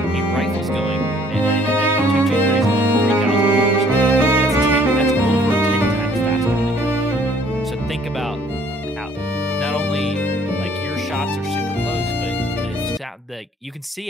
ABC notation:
X:1
M:2/4
L:1/16
Q:1/4=93
K:Ab
V:1 name="Violin"
G3 F E4 | c2 e2 d2 c2 | B3 A G4 | [K:Gm] c2 e2 d2 c2 |
B2 e2 d2 c2 | B2 d2 c2 A2 | D4 f2 e2 | d6 c2 |
d4 b a g2 | f4- f d e2 |]
V:2 name="Cello"
G,3 F, E,4 | C2 E2 D2 C2 | B,3 A, G,4 | [K:Gm] C2 E2 D2 C2 |
B,2 E2 D2 C2 | B,2 D2 C2 A,2 | D,6 z2 | B2 A2 G2 B2 |
A4 G4 | F2 D6 |]
V:3 name="Grand piano"
F,,2 [A,Cc]2 [A,Cc]2 [A,Cc]2 | A,,2 [A,Cc]2 G,,2 [B,EB]2 | A,,2 [CEA]2 [CEA]2 [CEA]2 | [K:Gm] C,,2 [CEA]2 D,,2 [CD^F]2 |
G,,2 [B,DG]2 A,,,2 [F,CF]2 | B,,,2 [B,DF]2 C,,2 [A,EA]2 | D,,2 [B,DG]2 D,,2 [A,D^F]2 | G,, D, D B, G,, D, D B, |
^F,, ^F, D C G,, D, D B, | B,,, F,, D B, B,,, F,, D B, |]